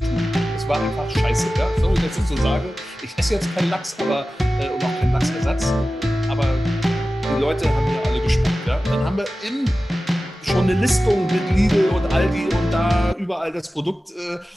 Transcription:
Already playing: A1 E4
0.16 snare
0.33 G4, snare, ride
0.73 A3 E4 G4 C5, ride
1.15 A1 A4, kick, ride
1.39 snare
1.55 kick, ride
1.77 E1, kick
1.96 snare, ride
2.18 kick
2.36 C2 A3 E4 G4 C5, ride
2.77 ride
2.99 ride
3.18 kick, ride
3.41 snare
3.59 snare, ride
3.98 A3 E4 G4 C5, ride
4.40 A1 F#4, kick, ride
4.62 ride
4.80 snare, ride
5.02 E1, kick
5.21 E4, snare, ride
5.42 kick
5.60 C2 A3 A4 C5 D5, ride
6.02 A1 E4, ride
6.23 ride
6.42 kick, ride
6.65 snare
6.82 G4, snare, ride
7.23 A3 A4 C5 D5, ride
7.63 A1 A4, kick, ride
7.87 snare
8.04 kick, ride
8.26 E1, kick
8.45 snare, ride
8.67 kick
8.84 C2 A3 A4 C5 D5, ride
9.26 ride
9.48 ride
9.66 kick, ride
9.90 snare
10.07 snare, ride
10.47 E1 A3 G4 A4 C5 D5, ride
10.70 G1
10.87 A1 G3 A3 C4 F#4, kick, ride
11.10 ride
11.29 snare, ride
11.50 E1, kick
11.69 E4, snare, ride
11.91 kick
12.09 C2 A3 E4 G4 C5, ride
12.27 D4
12.51 A1 E4, ride
12.72 ride
12.90 kick, ride

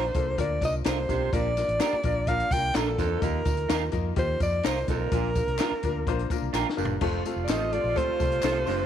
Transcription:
Already playing: A#1 C5
0.14 C2 A#3 D4 F4 A4, kick, closed hi-hat, tambourine
0.38 D2 A#3 D4 F4 A#4 D5, kick, closed hi-hat, tambourine
0.61 C2 A#3 D4 F4 A#4 D#5, kick, closed hi-hat, tambourine
0.84 C2 A#3 D4 F4 A4 A#4 C5, snare, clap, closed hi-hat, tambourine
1.09 B1 C3 A#3 D4 F4 G4, kick, snare, closed hi-hat, tambourine
1.33 A#1 A#2 A#3 D4 F4 A#4 D5, kick, closed hi-hat, tambourine
1.57 A#3 D4 F4 A#4, snare, closed hi-hat, tambourine
1.68 A1, closed hi-hat
1.79 A#3 D4 F4 G4 A#4, snare, clap, closed hi-hat, tambourine
1.93 muted fingered electric bass stroke
2.03 A#1 A#3 D4 F4 A#4, kick, closed hi-hat, tambourine
2.27 A#3 D4 F4 A#4 F5, kick, closed hi-hat, tambourine
2.40 closed hi-hat
2.51 C2 A#3 D4 F4 A#4 G5, kick, closed hi-hat, tambourine
2.74 A#1 A#3 D4 F4 A4 A#4, snare, clap, closed hi-hat, tambourine
2.98 E2 F2 A#3 D4 F4 A#4, kick, snare, closed hi-hat, tambourine
3.22 D#2 A#3 D#4 F4 A#4, kick, closed hi-hat, tambourine
3.45 D2 A#3 D#4 F4 A#4, kick, snare, closed hi-hat, tambourine
3.57 closed hi-hat
3.69 D#2 A#3 D#4 F4 A#4, snare, clap, closed hi-hat, tambourine
3.92 F2 A#3 D#4 F4 A#4, kick, closed hi-hat, tambourine
4.16 D#2 A#3 D#4 F4 G4 C5, kick, closed hi-hat, tambourine
4.40 F2 A#3 D#4 F4 A#4 D5, kick, closed hi-hat, tambourine
4.63 C2 A#3 D#4 F4 A#4 C5, snare, clap, closed hi-hat, tambourine
4.88 B1 F2 A#3 D#4 F4 A#4, kick, snare, closed hi-hat, tambourine
5.12 A#1 A#2 A#3 D4 F4 A#4, kick, closed hi-hat, tambourine
5.35 A#3 D4 F4 A#4, kick, closed hi-hat, tambourine
5.47 C2, closed hi-hat
5.58 A#3 D4 F4 A#4, snare, clap, closed hi-hat, tambourine
5.71 muted fingered electric bass stroke
5.83 D2 A#3 D4 F4 A#4, kick, closed hi-hat, tambourine
6.07 A#1 A#3 D4 F4 C5, kick, closed hi-hat, tambourine
6.19 closed hi-hat
6.30 A#3 D4 F4 A#4 A#5, muted fingered electric bass stroke, kick, closed hi-hat, tambourine
6.42 C2
6.53 A#1 A#3 D4 F4 A#4 G5, snare, clap, tambourine
6.69 snare
6.77 F#1 G2 A#3 D4 F4 A#4 F5, tambourine
6.85 floor tom
7.01 F1 F2 C3 A3 C4 F4 A4, kick, crash, tambourine
7.25 A3 C4 F4 A4, closed hi-hat, tambourine
7.36 F1
7.44 D5
7.48 A1 A3 C4 F4 A4 D#5, snare, clap, closed hi-hat, tambourine
7.72 A3 C4 F4 A4 D5, closed hi-hat
7.84 A#1
7.95 A3 C4 F4 A4 C5, kick, closed hi-hat, tambourine
8.08 muted fingered electric bass stroke
8.20 C2 A3 C4 F4 A4, kick, closed hi-hat, tambourine
8.32 closed hi-hat
8.42 C2 A3 C4 F4 A4, snare, clap, closed hi-hat, tambourine
8.66 F#1 G2 A3 C4 F4 C5, snare, open hi-hat, tambourine

